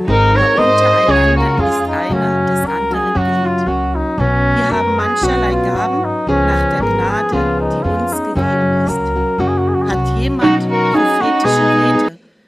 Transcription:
0.08 upright bass G#1, nylon-string guitar G#3 C4 D#4 A#4, violin section D#4, trumpet A#4
0.35 violin section A#4, trumpet C#5
0.57 upright bass G#2, nylon-string guitar G#3 C4 D#4 A#4, violin section C5, trumpet D#5
1.07 upright bass C#2, nylon-string guitar C#3 G#3 C#4 F4 G#4, violin section G#4, trumpet C#5
1.36 violin section F#4, trumpet A#4
1.57 upright bass F2, nylon-string guitar G#3 C#4 F4 G#4, violin section F4, trumpet G#4
1.87 trumpet D#4
2.09 upright bass F#2, nylon-string guitar F#2 C#3 F#3 A#3 C#4 F#4, trumpet C#4
2.62 upright bass C#2, nylon-string guitar F#3 A#3 C#4 F#4, trumpet A#4
2.91 nylon-string guitar F#3 A#3 C#4 F#4, trumpet G#4
3.14 nylon-string guitar F#2 C#3 F#3 A#3 C#4 F#4, upright bass F#2, trumpet F#4
3.45 trumpet F4
3.66 upright bass C#2, nylon-string guitar F#3 A#3 C#4 F#4, trumpet F#4
3.95 trumpet D#4
4.18 upright bass B1, nylon-string guitar B2 F#3 B3 C#4 F#4, trumpet C#4
4.70 upright bass F#2, nylon-string guitar F#3 B3 C#4 F#4, trumpet A#4
4.99 trumpet G#4
5.21 upright bass B1, nylon-string guitar B2 F#3 B3 C#4 F#4, trumpet F#4
5.51 trumpet F4
5.74 upright bass G#2, nylon-string guitar F#3 B3 C#4 F#4, trumpet F#4
6.04 trumpet D#4
6.27 upright bass C#2, nylon-string guitar C#3 F3 B3 C#4 G#4, trumpet C#4
6.79 upright bass G#1, nylon-string guitar F3 B3 C#4 G#4, trumpet A#4
7.09 trumpet G#4
7.32 upright bass C#2, nylon-string guitar C#3 F3 B3 C#4 G#4, trumpet F4
7.60 trumpet D#4
7.82 upright bass F2, nylon-string guitar F3 B3 C#4 G#4, trumpet F4
8.12 nylon-string guitar B3 C#4 G#4, trumpet D#4
8.35 upright bass F#2, nylon-string guitar F#2 C#3 F#3 A#3 C#4 F#4, trumpet C#4
8.87 upright bass C#2, nylon-string guitar F#3 A#3 C#4 F#4, trumpet A#4
9.16 nylon-string guitar F#3 A#3 C#4 F#4
9.38 upright bass F#2, nylon-string guitar F#2 C#3 F#3 A#3 C#4 F#4, trumpet F#4
9.48 trumpet G#4
9.58 trumpet F#4
9.68 trumpet G#4
9.74 trumpet F#4
9.82 trumpet G#4
9.90 upright bass C2, nylon-string guitar F#3 A#3 C#4 F#4, trumpet F#4
10.42 nylon-string guitar B2 F#3 C#4 D#4 F#4, violin section D#4, trumpet F#4
10.70 violin section F#4, trumpet A#4
10.94 nylon-string guitar F#3 C#4 D#4 F#4, violin section D#4, trumpet G#4
11.21 nylon-string guitar C#4 D#4 F#4, violin section D#4, trumpet F#4
11.44 nylon-string guitar B2 G#3 B3 D#4 G#4, violin section D#4, trumpet G#4
11.94 nylon-string guitar G#3 B3 D#4 G#4

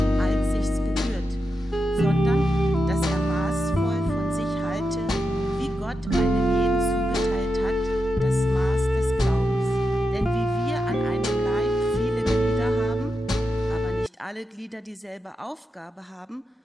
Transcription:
Already playing: upright bass G1, tine electric piano F3 A#3 C4 D#4 F4 A#4 G5, alto saxophone D#4
0.96 brush sweep, snare, hi-hat pedal
1.72 alto saxophone G#4
1.98 upright bass C2, tine electric piano E3 A3 D4 G4, brush sweep
2.04 alto saxophone G4
2.74 alto saxophone E4
3.02 alto saxophone D4, brush sweep, snare, hi-hat pedal
3.73 upright bass G2, alto saxophone E4
4.06 upright bass G1, alto saxophone D4, brush sweep
4.79 alto saxophone E4
5.09 upright bass F#1, alto saxophone G4, brush sweep, snare, hi-hat pedal
6.07 tine electric piano G3 C4
6.12 upright bass F1, alto saxophone F4, tine electric piano F4, brush sweep, snare
6.18 tine electric piano A4
7.14 alto saxophone A4, brush sweep, snare, hi-hat pedal
8.17 upright bass C2, alto saxophone A4, brush sweep
9.19 upright bass B1, alto saxophone G4, brush sweep, snare, hi-hat pedal
10.21 upright bass A#1, brush sweep
10.25 alto saxophone F4
10.89 tine electric piano A#3 D#4 F4, alto saxophone G4
10.94 tine electric piano C5
11.23 alto saxophone G#4, brush sweep, snare, hi-hat pedal
11.94 upright bass A#1, alto saxophone A4
12.25 upright bass A1, tine electric piano B3 E4 A4, brush sweep, snare
12.30 tine electric piano C#5
13.28 upright bass A1, brush sweep, snare, hi-hat pedal
13.33 alto saxophone A4

